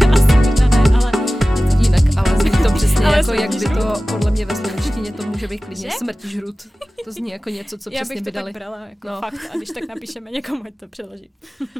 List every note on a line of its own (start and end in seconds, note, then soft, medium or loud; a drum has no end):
0.01 0.42 G1 loud
0.01 0.22 A3 medium
0.01 0.22 B3 medium
0.01 0.23 D4 medium
0.01 0.23 F#4 medium
0.01 cross-stick loud
0.01 shaker medium
0.16 cross-stick medium
0.16 shaker loud
0.29 0.68 A3 medium
0.29 0.68 B3 medium
0.29 0.68 D4 medium
0.29 0.68 F#4 loud
0.29 kick loud
0.29 shaker medium
0.44 shaker medium
0.57 0.88 G1 medium
0.57 shaker medium
0.71 0.92 A3 medium
0.71 0.93 B3 medium
0.71 0.93 D4 medium
0.71 0.93 F#4 medium
0.71 shaker medium
0.85 kick medium
0.85 cross-stick medium
0.85 shaker medium
1.01 shaker medium
1.13 1.34 A3 medium
1.13 1.35 B3 medium
1.13 1.35 D4 medium
1.13 1.35 F#4 medium
1.13 cross-stick medium
1.13 shaker soft
1.27 shaker medium
1.41 2.22 F#1 loud
1.41 1.93 A3 medium
1.41 1.93 C#4 medium
1.41 1.93 E4 medium
1.41 1.93 F#4 loud
1.41 kick loud
1.41 cross-stick medium
1.41 shaker medium
1.56 shaker medium
1.70 shaker soft
1.84 shaker medium
1.97 kick medium
1.97 shaker medium
2.11 shaker medium
2.25 2.46 E1 medium
2.25 2.47 A3 medium
2.25 2.47 C#4 medium
2.25 2.47 E4 medium
2.25 2.47 F#4 medium
2.25 shaker medium
2.40 cross-stick loud
2.40 shaker medium
2.53 2.74 E1 loud
2.53 2.74 G3 medium
2.53 2.75 B3 medium
2.53 2.75 D4 medium
2.53 2.75 F#4 loud
2.53 kick loud
2.53 shaker medium
2.68 shaker soft
2.81 3.12 G1 medium
2.81 shaker medium
2.96 3.34 G3 medium
2.96 3.34 B3 medium
2.96 3.34 D4 medium
2.96 3.35 F#4 medium
2.96 shaker medium
3.10 kick medium
3.10 cross-stick medium
3.10 shaker medium
3.25 shaker medium
3.37 3.63 G3 medium
3.37 3.63 B3 medium
3.37 3.63 D4 medium
3.37 3.64 F#4 medium
3.37 cross-stick medium
3.37 shaker soft
3.52 shaker medium
3.65 4.04 A2 medium
3.65 4.04 G3 medium
3.65 4.05 B3 medium
3.65 4.05 C#4 medium
3.65 4.05 E4 loud
3.65 kick loud
3.65 cross-stick medium
3.65 shaker medium
3.80 shaker medium
3.95 shaker soft
4.08 4.29 A2 medium
4.08 4.29 G3 medium
4.08 4.29 B3 medium
4.08 4.29 C#4 medium
4.08 4.29 E4 medium
4.08 shaker medium
4.22 kick medium
4.22 shaker medium
4.36 shaker soft
4.49 4.71 G2 medium
4.49 4.71 A3 medium
4.49 4.71 B3 medium
4.49 4.71 D4 medium
4.49 4.71 F#4 medium
4.49 cross-stick loud
4.49 shaker medium
4.64 cross-stick loud
4.64 shaker medium
4.77 5.17 G2 loud
4.77 5.17 A3 medium
4.77 5.17 B3 medium
4.77 5.17 D4 medium
4.77 5.17 F#4 loud
4.77 kick loud
4.77 shaker medium
4.92 shaker soft
5.05 shaker medium
5.20 5.41 G2 medium
5.20 5.41 A3 medium
5.20 5.41 B3 medium
5.20 5.41 D4 medium
5.20 5.41 F#4 medium
5.20 shaker medium
5.34 kick medium
5.34 cross-stick medium
5.34 shaker medium
5.49 shaker medium
5.61 5.83 G2 medium
5.61 5.83 A3 medium
5.61 5.83 B3 medium
5.61 5.83 D4 medium
5.61 5.83 F#4 medium
5.61 cross-stick medium
5.61 shaker soft
5.76 shaker medium
5.90 6.42 A3 loud
5.90 6.42 C#4 medium
5.90 6.42 E4 medium
5.90 6.42 F#4 loud
5.90 cross-stick medium
5.90 shaker medium
6.05 shaker medium
6.19 shaker soft
6.33 shaker medium
6.46 shaker medium
6.60 shaker soft
6.74 6.95 A3 medium
6.74 6.95 C#4 medium
6.74 6.95 E4 medium
6.74 6.95 F#4 medium
6.74 cross-stick loud
6.74 shaker medium
6.89 cross-stick medium
6.89 shaker medium
7.02 7.23 E2 loud
7.02 7.23 G3 medium
7.02 7.23 B3 medium
7.02 7.23 D4 medium
7.02 7.24 F#4 loud
7.02 shaker medium
7.16 shaker soft
7.29 cross-stick medium
7.29 shaker medium
7.44 7.83 E2 medium
7.44 7.83 G3 medium
7.44 7.83 B3 medium
7.44 7.83 D4 medium
7.44 7.83 F#4 medium
7.44 shaker medium
7.58 high tom soft
7.58 shaker medium
7.73 shaker medium
7.86 8.12 E2 medium
7.86 8.12 G3 medium
7.86 8.12 B3 medium
7.86 8.12 D4 medium
7.86 8.12 F#4 medium
7.86 mid tom medium
7.86 shaker soft
8.00 floor tom medium
8.00 shaker medium